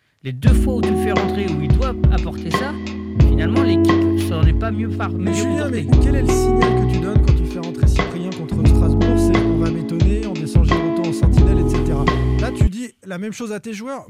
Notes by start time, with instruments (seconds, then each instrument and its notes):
0.43 tine electric piano E2 G#3
0.47 tine electric piano B3 D#4, kick, closed hi-hat
0.52 tine electric piano F#4
0.83 nylon-string guitar F#4, cross-stick, closed hi-hat
1.16 cross-stick, closed hi-hat
1.48 closed hi-hat
1.70 kick, closed hi-hat
1.82 closed hi-hat
2.04 kick
2.18 closed hi-hat
2.38 closed hi-hat
2.51 cross-stick, closed hi-hat
2.86 closed hi-hat
3.15 tine electric piano F#2 A3
3.20 tine electric piano C#4 E4, kick, closed hi-hat
3.24 tine electric piano G#4
3.56 nylon-string guitar E4, cross-stick, closed hi-hat
3.88 cross-stick, closed hi-hat
4.20 closed hi-hat
4.43 kick, closed hi-hat
5.27 nylon-string guitar E4
5.88 tine electric piano B3 D#4, kick
5.93 upright bass E1, tine electric piano F#4, closed hi-hat
5.97 tine electric piano G#4
6.29 nylon-string guitar F#4, cross-stick, closed hi-hat
6.61 upright bass B1, cross-stick, closed hi-hat
6.94 closed hi-hat
7.16 kick
7.28 kick, closed hi-hat
7.51 closed hi-hat
7.64 closed hi-hat
7.83 upright bass E1, kick
7.96 cross-stick, closed hi-hat
8.32 closed hi-hat
8.51 upright bass E1
8.61 tine electric piano A3 C#4
8.65 upright bass F#1, tine electric piano E4, kick, closed hi-hat
8.70 tine electric piano G#4
9.01 nylon-string guitar E4, cross-stick, closed hi-hat
9.34 upright bass A1, cross-stick, closed hi-hat
9.66 closed hi-hat
10.00 kick, closed hi-hat
10.23 closed hi-hat
10.36 closed hi-hat
10.55 upright bass F#1, kick
10.69 nylon-string guitar E4, cross-stick, closed hi-hat
11.04 closed hi-hat
11.23 upright bass F#1, kick
11.33 tine electric piano B3 D#4
11.38 upright bass E1, tine electric piano F#4 G#4, kick, closed hi-hat
11.74 cross-stick, closed hi-hat
12.06 upright bass B1, cross-stick, closed hi-hat
12.39 closed hi-hat
12.61 kick